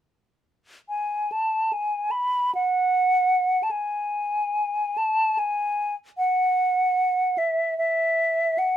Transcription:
0.89 G#5
1.32 A5
1.73 G#5
2.11 B5
2.55 F#5
3.63 A5
3.71 G#5
4.98 A5
5.39 G#5
6.18 F#5
7.38 E5
7.78 E5
8.58 F#5

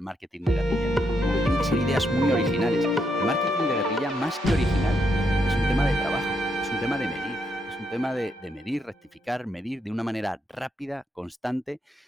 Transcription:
0.47 G1 F3 G3 D4 F4 A#4 A5, kick, riser
0.72 A#3 G4
0.97 F3 A#4, kick, cross-stick
1.09 F4
1.22 D4 C5
1.34 G4
1.46 F3 D5, kick
1.60 A#4
1.65 D5
1.71 A#3 F4 C5
1.97 F3 G4, kick, cross-stick
2.22 D4 A#4
2.34 F4
2.47 A#1 F3 A#4, kick
2.59 A#4
2.73 D4
2.84 D5
2.97 F3 F4 D5, kick, cross-stick
3.22 F4 A#4
3.47 D2 F#3 F#4 A4 D5, kick
3.60 F#4
3.73 D4
3.84 A4
3.97 F#3, kick, cross-stick
4.10 D5
4.22 F#4
4.47 G1 F3 G3 D4 F4 A4 A#4 G5, snare, floor tom, crash, impact

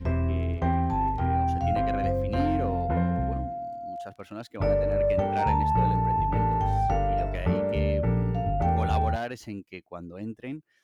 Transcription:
0.05 E1 E3 C4 E4 G4 C5 E5
0.62 E2 C4 E4 G4 C5 G5
0.90 G1 A5
1.18 E1 C4 E4 G4 A#4 G5
1.61 E1 F5
1.76 G1 C4 E4 G4 C5
2.03 F#1 C5
2.32 F1 C4 F4 G#4 C5 F5
2.40 A4
2.89 F2 C4 F4 A4 B4
2.97 C5
3.18 C2
4.60 G1 G2 A#3 D4 G4 A4 D5
5.17 G2 A#3 D4 G4 A4 G5
5.39 A#5
5.46 D2 A5
5.74 A#1 A#3 D4 G4 A4
6.17 G1
6.32 A1 A#3 D4 G4 A4
6.61 G#1 G5
6.89 G1 G2 A#3 D4 G4 A4 F5
7.18 E5
7.45 G2 A3 D4 G4 A4 D5
7.52 A#3
7.75 D2
8.03 A#1 A#3 D4 G4 A4
8.35 F5
8.46 G1
8.60 E2 A3 D4 G4 A4 G5
8.67 A#3
8.89 D#2

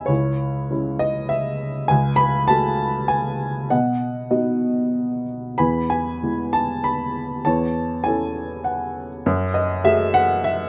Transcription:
Already playing: E2 G#3 C#4 E4 D#5 E5 G#5
0.06 C#2 E4 C#5
0.71 G#3 C#4 E4
0.99 D#5
1.29 E5
1.88 C#2 G#5
2.16 B5
2.48 G#3 A3 F#4 A5
3.08 G#5
3.70 B2 D#5 F#5
4.30 B3 D#4 F#4 D#5
5.58 E2 G#5 B5
5.90 G#5
6.23 G#3 B3 E4
6.53 A5
6.84 B5
7.45 E2 C#5 A5
8.04 C#4 E4 A4 G#5
8.64 F#5
9.26 F#2
9.54 D#5
9.84 A3 F#4 G#4 E5
10.14 F#5
10.44 E5

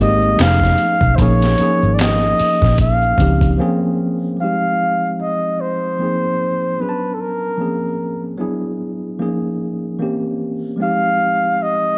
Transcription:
Already playing: G#1 G#3
0.00 A#3 C4 D#4 G4 D#5
0.22 shaker
0.37 F1 F3 A3 C#4 D#4 G#4, finger snap, snare, closed hi-hat, shaker
0.42 F5
0.60 kick, snare, shaker
0.78 closed hi-hat, shaker
1.01 B1, kick, shaker
1.16 A#1 F3 A#3 C5, kick, closed hi-hat, shaker
1.20 C#4 D#4 G#4 C#5
1.41 snare, closed hi-hat, shaker
1.58 F3 A#3 C#4 D#4 G#4, closed hi-hat, shaker
1.83 G#1, shaker
1.95 D5
1.99 D#5, finger snap, snare, closed hi-hat, shaker
2.22 shaker
2.38 muted fingered electric bass stroke, open hi-hat, shaker
2.62 A#1, kick, snare, shaker
2.77 F5, kick, closed hi-hat, shaker
3.01 shaker
3.18 C#2 F3 C4 C#4 D#4 G4, kick, closed hi-hat, shaker
3.41 kick, closed hi-hat, shaker
3.58 F3 A#3 C4 C#4 G#4
4.37 F3 G3 C4
4.41 G#3 D#4 G4 F5
5.21 D#5
5.61 C5
5.99 F3 A#3 C4 D#4 G#4
6.79 F#3 B3 C#4 D4 G#4 B4
6.89 A5
7.14 A4
7.21 A#4
7.58 F3 A#3 C4 C#4 G#4
8.37 F#3 B3 D4 E4 G#4
9.19 F3 A#3 C#4 D#4 G#4
9.99 E3 A#3 C4 C#4 G4
10.76 F3 G#3 C4
10.81 D#4 G4 F5
11.62 D#5

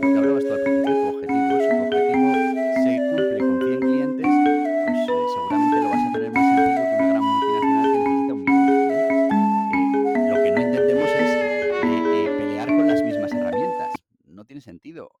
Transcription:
0.01 C#4 C#5
0.24 G#4
0.43 C#5
0.66 C#4
0.85 G#4 G#5
1.28 C#4 F#5
1.50 G#4
1.60 E5
1.71 B3
1.92 G#4 F#5
2.14 C4 G5
2.34 A4
2.55 E5
2.76 C4
2.97 D5
3.18 G4
3.40 C4 C5
3.61 G4
3.81 C4 C5
4.24 D4 F#5
4.46 A4
4.65 E5
4.88 B3
5.07 B4 B5
5.50 D4 A5
5.72 A4
5.82 G#5
5.93 B3
6.14 A4
6.35 C#4 F#5
6.57 A4
6.77 E5
6.99 C#4
7.20 B5
7.42 G#4
7.63 C#4 A5
7.84 G#4
7.94 G#5
8.06 C#4
8.47 C#4 F#5
8.68 G#4
8.90 E5
9.10 C#4
9.30 G#3 A5
9.73 C#4 G#5
9.94 G#4
10.04 F#5
10.15 B3 E5
10.35 G#4
10.57 B3 D5
10.77 G#4
10.97 A4
11.19 B3
11.41 G#4
11.62 G#4
11.72 F#4
11.82 B3 E4
12.05 G#4
12.26 D4 C#5
12.67 D4 E5
12.89 A4
13.11 D5
13.32 B3 D5
13.53 B4 A5

